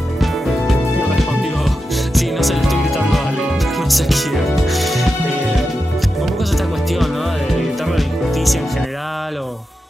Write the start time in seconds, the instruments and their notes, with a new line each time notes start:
Already playing: fingered electric bass E1, grand piano D3 E3 A3 B3 E4, tonewheel organ E3 B3 D4 A4, string section B4 B5
0.08 clean electric guitar E4 A4 D5, closed hi-hat
0.21 fingered electric bass E2, horn section D4 E4 A4, muted clean electric guitar stroke, kick, snare
0.32 clean electric guitar E4 A4 D5, closed hi-hat
0.44 fingered electric bass B1, grand piano C#3 F#3 A3 B3 E4, tonewheel organ A3 E4, clean electric guitar E4 A4 C#5, string section A4 A5, open hi-hat
0.57 fingered electric bass A1, muted clean electric guitar stroke, closed hi-hat
0.69 fingered electric bass B1, clean electric guitar E4 A4 C#5, kick, closed hi-hat
0.81 muted clean electric guitar stroke, closed hi-hat
0.93 clean electric guitar E4 A4 C#5, closed hi-hat
1.05 fingered electric bass F#2, clean electric guitar E4 A4 C#5, closed hi-hat
1.17 muted clean electric guitar stroke, kick, snare
1.29 fingered electric bass B2, muted clean electric guitar stroke
1.43 closed hi-hat
1.53 fingered electric bass C#2, muted clean electric guitar stroke, closed hi-hat
1.67 kick, closed hi-hat
1.77 muted clean electric guitar stroke, snare, closed hi-hat
1.89 fingered electric bass B1, clean electric guitar E4 A4 C#5, closed hi-hat
2.03 muted clean electric guitar stroke, closed hi-hat
2.14 fingered electric bass B2, muted clean electric guitar stroke, kick, snare
2.26 clean electric guitar E4 A4 C#5
2.38 fingered electric bass C#2, grand piano C#3 E3 G#3 B3 E4, tonewheel organ C#3 G#3, clean electric guitar E4 B4 C#5, string section G#4 G#5, open hi-hat
2.52 fingered electric bass B1, closed hi-hat
2.63 fingered electric bass C#2, clean electric guitar E4 B4 C#5, horn section E4 G#4 C#5, kick, closed hi-hat
2.76 muted clean electric guitar stroke, closed hi-hat
2.87 clean electric guitar E4 B4 C#5, closed hi-hat
3.00 fingered electric bass G#2, horn section E4 G#4 B4, clean electric guitar E4 B4 C#5, closed hi-hat
3.12 horn section E4 G#4 B4, kick, snare
3.24 fingered electric bass C#3, muted clean electric guitar stroke
3.36 horn section E4 G#4 C#5, closed hi-hat
3.48 fingered electric bass E2, muted clean electric guitar stroke, closed hi-hat
3.60 clean electric guitar E4 B4 C#5, horn section E4 G#4 B4, kick, closed hi-hat
3.72 muted clean electric guitar stroke, closed hi-hat
3.84 fingered electric bass C#2, muted clean electric guitar stroke, closed hi-hat
3.97 clean electric guitar E4 B4 C#5, closed hi-hat
4.08 fingered electric bass C#3, horn section E4 G#4 B4, muted clean electric guitar stroke, kick, snare
4.21 muted clean electric guitar stroke
4.33 fingered electric bass E2, grand piano D3 F#3 G#3 B3 E4, tonewheel organ E3 D4 F#4 A4, clean electric guitar F#4 A4 D5, string section F#4 F#5, open hi-hat
4.41 grand piano A3
4.46 fingered electric bass D2, clean electric guitar F#4 A4 D5, closed hi-hat
4.57 fingered electric bass E2, clean electric guitar F#4 A4 D5, kick, closed hi-hat
4.68 muted clean electric guitar stroke, closed hi-hat
4.81 clean electric guitar F#4 A4 D5, closed hi-hat
4.93 fingered electric bass B2, clean electric guitar F#4 A4 D5, closed hi-hat
5.06 muted clean electric guitar stroke, kick, snare
5.18 fingered electric bass E3, muted clean electric guitar stroke
5.31 closed hi-hat
5.42 fingered electric bass A2, muted clean electric guitar stroke, closed hi-hat
5.54 clean electric guitar F#4 A4 D5, kick, snare
5.67 muted clean electric guitar stroke, snare
5.79 fingered electric bass E2, muted clean electric guitar stroke
5.91 clean electric guitar F#4 A4 D5, high tom
6.03 fingered electric bass F#2, muted clean electric guitar stroke, kick, mid tom
6.15 fingered electric bass D2, clean electric guitar F#4 A4 D5
6.28 clean electric guitar F#4 A4 D5, floor tom
6.40 fingered electric bass E2, muted clean electric guitar stroke, floor tom
6.51 fingered electric bass E2, grand piano E3 B3 D4 A4, tonewheel organ E3 B3 D4 A4, string section B3 A4 D5, clean electric guitar E4 A4 D5, kick, closed hi-hat
6.64 muted clean electric guitar stroke
6.77 fingered electric bass E2, clean electric guitar E4 A4 D5, closed hi-hat
6.89 clean electric guitar E4 A4 D5, closed hi-hat
7.01 kick, snare
7.13 muted clean electric guitar stroke
7.25 fingered electric bass E2, closed hi-hat
7.38 muted clean electric guitar stroke, closed hi-hat
7.49 fingered electric bass E3, clean electric guitar E4 A4 D5, kick, closed hi-hat
7.61 muted clean electric guitar stroke, snare
7.73 muted clean electric guitar stroke, closed hi-hat
7.86 fingered electric bass E2, clean electric guitar E4 A4 D5, closed hi-hat
7.98 fingered electric bass E2, muted clean electric guitar stroke, kick, snare
8.11 clean electric guitar E4 A4 D5
8.21 fingered electric bass B1, grand piano E3 B3 C#4 A4, tonewheel organ A3 E4, string section C#4 A4 F#5, clean electric guitar E4 A4, open hi-hat
8.25 clean electric guitar C#5
8.35 muted clean electric guitar stroke, closed hi-hat
8.46 clean electric guitar E4 A4 C#5, kick, closed hi-hat
8.61 muted clean electric guitar stroke
8.71 fingered electric bass B1, clean electric guitar E4 A4 C#5, closed hi-hat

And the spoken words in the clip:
Este, respondió, sí, no sé, le estoy gritando a alguien, no sé quién. Eh, un poco es esta cuestión, ¿no? De, de gritarle la injusticia en general o